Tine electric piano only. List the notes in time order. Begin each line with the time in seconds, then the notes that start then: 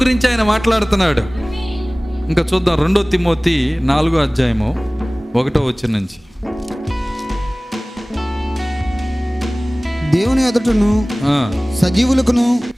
Already playing: E4 F#4
1.34 A3 C#4
1.40 E4 F#4
4.74 A3 C#4 E4
4.78 F#4
6.43 A3 C#4 E4
6.48 F#4
8.10 A3 C#4
8.16 E4 F#4
11.49 A3 C#4
11.54 E4 F#4